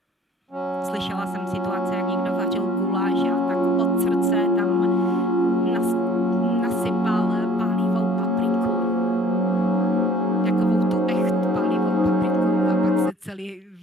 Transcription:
0.50 F#3 C#4
0.90 C#4 F4
1.06 A#3
2.33 G#4
8.19 C5
9.20 D#4

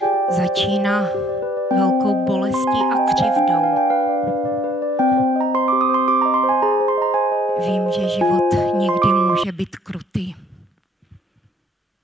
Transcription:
0.00 G4 G5
0.14 D5
0.28 C5
0.43 D5
0.57 G4
0.71 C5
0.86 D5
1.00 C5
1.15 G4
1.29 D5
1.42 B4
1.57 D5
1.71 C4 G5
1.89 C5
2.08 D#5
2.27 C5
2.44 G4
2.54 C6
2.63 C5
2.67 G#5
2.80 G4 A#5
2.95 G5
2.99 D#5
3.08 G#5
3.18 C5
3.22 F5
3.36 D4 G5
3.50 G#5
3.55 B4
3.63 F5
3.73 D5
3.77 G5
3.90 B4 F5
4.09 D5
4.27 B4
4.45 D5
4.64 B4
4.82 D5
4.99 C4 G5
5.17 C5
5.36 D#5
5.41 A#5
5.55 C5 C6
5.68 D6
5.73 G4
5.81 D#6
5.89 C5
5.94 C6
6.08 G4 D6
6.22 D#5 A#5
6.34 C6
6.43 C5
6.49 G#5
6.62 G#4 A#5
6.80 C5
6.88 C6
6.98 D#5
7.02 A#5
7.14 C5 G#5
7.32 D#5
7.49 C5
7.68 D#5
7.86 C5
8.04 D#5
8.21 F4 G#5
8.39 C5
8.57 D#5
8.75 C5
8.89 C6
8.93 D#5
9.02 D6
9.11 C5
9.30 D#5 C6

